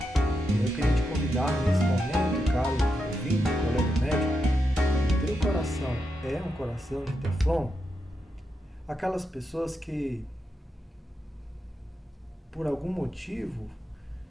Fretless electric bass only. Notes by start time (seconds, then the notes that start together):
0.16 D#2
0.49 G#2
0.83 A#1
1.16 D#2
1.66 F#2
2.14 D#2
2.46 D#2
3.30 G#2
3.45 D#2
3.62 D#2
3.78 D#2
4.11 D#2
4.44 C2
4.77 C#2
5.10 D#2
5.42 D#2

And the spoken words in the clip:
E aí eu queria te convidar nesse momento, caro ouvinte, colega médico, o teu coração é um coração de teflon? Aquelas pessoas que, por algum motivo,